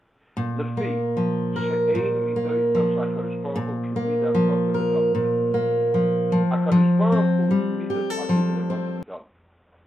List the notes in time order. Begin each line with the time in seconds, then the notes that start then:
0.37 A#2
0.77 A#3
1.17 F3
1.56 A#4
1.95 A#2
2.36 A#3
2.75 F3
3.56 A#2
3.96 A#3
4.35 F3
4.74 A#4
5.15 A#2
5.54 A#3
5.94 F3
6.32 F3
6.72 F3
7.12 C4
7.51 G3
7.90 G4
8.10 A4
8.29 F3
8.70 C4